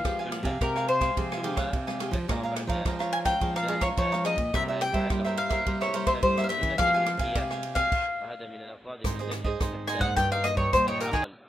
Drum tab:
CC |----------------|----------------|----------------|--------x-------|
RD |x-xxx-xxx-xxx-xx|x-xxx-xxx-xxx-xx|x-xxx-xxx-xxx-xx|x-xxx-xx--------|
HH |----------------|----------------|----------------|----------------|
SD |r-r-rr-r-r-r-rr-|r-r-rr-r-r-r-rr-|r-r-rr-r-r-r-rr-|r-r-rr-r--------|
BD |o--oo--oo--oo--o|o--oo--oo--oo--o|o--oo--oo--oo--o|o--oo--oo-------|

CC |----------------|
RD |----------------|
HH |xxx-x-x-x-x-x-x-|
SD |r-r-r-r-r-r-r--r|
BD |o--oo--oo--oo--o|